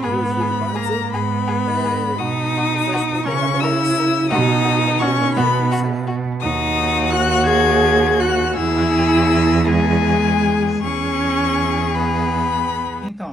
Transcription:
<<
  \new Staff \with { instrumentName = "Violin" } { \time 6/8 \key b \major \tempo 4. = 56 b''4 ais''8 b''4. | dis'''4. cis'''8 e'''4 | dis'''4 cis'''8 b''8 r4 | \key e \lydian dis'''4 fis'''8 gis'''4 fis'''8 |
e'''4. gis''4. | cis'''4. b''4. | }
  \new Staff \with { instrumentName = "Violin" } { \time 6/8 \key b \major gis'8 gis'8 gis'8 gis'8 gis'8 gis'8 | fis'8 fis'8 fis'8 ais'8 ais'8 ais'8 | fis'8 fis'8 fis'8 fis'8 fis'8 fis'8 | \key e \lydian fis'2. |
gis'4. gis'4. | gis'2. | }
  \new Staff \with { instrumentName = "Viola" } { \time 6/8 \key b \major b4 ais8 b4. | dis'4. cis'8 e'4 | dis'4 cis'8 b8 r4 | \key e \lydian dis'4 fis'8 gis'4 fis'8 |
e'4. gis4. | cis'4. b4. | }
  \new Staff \with { instrumentName = "Cello" } { \clef bass \time 6/8 \key b \major gis,4. gis,4. | b,4. cis4. | b,4. b,4. | \key e \lydian dis,2. |
e,2. | e,2. | }
>>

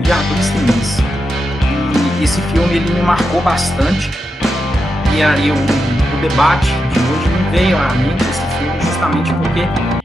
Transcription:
<<
  \new Staff \with { instrumentName = "Tonewheel organ" } { \time 4/4 \key g \mixolydian \tempo 4 = 96 r1 | r1 | <g' b' d''>8 <g' b' d''>8 <g' b' e''>8 <g' b' d''>8 <g' b' d''>8 <g' b' d''>8 <g' b' d''>8 <g' b' d''>8 | <g' b' d''>8 <g' b' d''>8 <g' b' f''>8 <g' b' d''>8 <g' b' d''>8 <g' b' d''>8 <g' b' d'' g''>8 <g' b' d'' b''>8 | }
  \new Staff \with { instrumentName = "Overdriven electric guitar" } { \clef bass \time 4/4 \key g \mixolydian g,4. cis4 c8 f8 g,8~ | g,4 f,4 g,8 r8 c8 g,8 | g,4. cis4 c8 f8 g,8~ | g,4 f,4 f4 g,8 bes,8 | }
  \new Staff \with { instrumentName = "Fingered electric bass" } { \clef bass \time 4/4 \key g \mixolydian g,,4. cis,4 c,8 f,8 g,,8~ | g,,4 f,,4 g,,8 r8 c,8 g,,8 | g,,4. cis,4 c,8 f,8 g,,8~ | g,,4 f,,4 f,4 g,,8 bes,,8 | }
  \new DrumStaff \with { instrumentName = "Drums" } \drummode { \time 4/4 <cymc bd>8 cymc16 sn16 <cymc sn>8 <cymc bd>8 cymc8 <cymc bd>8 <cymc sn>16 sn16 <cymc bd>8 | <cymc bd>8 cymc8 <cymc sn>8 cymc8 <cymc bd>8 cymc8 <cymc sn>8 <cymc bd>8 | <cymc bd>8 cymc16 sn16 <cymc sn>8 <cymc bd>8 cymc8 <cymc bd>8 <cymc sn>16 sn16 <cymc bd>8 | <cymc bd>8 cymc8 <cymc sn>8 cymc8 sn8 tommh16 tommh16 toml8 tomfh16 tomfh16 | }
>>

